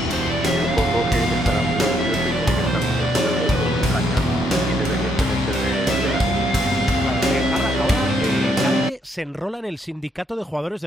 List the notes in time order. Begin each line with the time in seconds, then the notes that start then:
Already playing: E1 E2 B2 E3 G3 E4 G4
0.09 E2 B2 E3 G3 G4 C5, ride
0.30 D5
0.43 E1 E2 B2 E3 E5, snare, ride
0.60 E3 G3 G4 F5
0.77 E1 E2 B2 E3, muted clean electric guitar stroke, kick, ride
0.94 E3 G3 G4
1.11 B1 E2 B2 E3 G3 G4, kick, ride
1.28 E3 G3 G4
1.46 E1 E2 B2 E3 G3 G4, kick, ride
1.79 E1 E2 B2 E3 G3 E4 G4, snare, ride
1.96 E3 G3 E4 G4 E5
2.13 E1 E2 B2 E3 G3 E4, ride
2.17 G4
2.30 E3 G3 E4 G4 D5
2.47 B1 E2 B2 E3 G3 E4 G4, kick, ride
2.67 C5
2.81 D2 E2 B2 E3 G3 E4 G4, ride
3.00 D5
3.14 E2 B2 E3, snare, ride
3.32 E3 G3 E4 G4
3.49 E1 E2 B2 E3 B4, muted clean electric guitar stroke, kick, ride
3.66 E3 G3 E4 G4
3.83 B1 E2 B2 E3 G3 E4 G4, kick, ride
4.00 E3 G3 E4 G4
4.17 E1 E2 B2 E3 G3 E4 G4, kick, ride
4.50 B1 E2 B2 E3 G3 E4 G4, snare, ride
4.67 E3 G3 E4 G4
4.84 B1 E2 B2 E3 G3 E4 G4, ride
5.01 E3 G3 E4 G4
5.17 C2 C3 G3 C4 D4 G4, kick, ride
5.51 C3 G3 C4 D4 G4, ride
5.55 C5
5.73 D5
5.86 C2 C3 G3 C4 E5, snare, ride
6.02 C4 D4 G4
6.06 F5
6.20 C2 C3 G3 C4, muted clean electric guitar stroke, kick, ride
6.36 C4 D4 G4
6.53 G1 C3 G3 C4 D4 G4, kick, ride
6.70 C4 D4 G4
6.87 C2 C3 G3 C4 D4 G4, kick, ride
7.20 C2 C3 G3 C4 D4 G4, snare, ride
7.38 C4 D4 G4 E5
7.55 C2 C3 G3 C4 D4 G4, ride
7.72 C4 D4 G4 D5
7.89 G2 C3 G3 C4 D4 G4, kick, ride
8.10 C5
8.23 A2 C3 G3 C4 D4 G4, ride
8.43 D5
8.56 C3 G3 C4, snare, ride
8.73 C4 D4 G4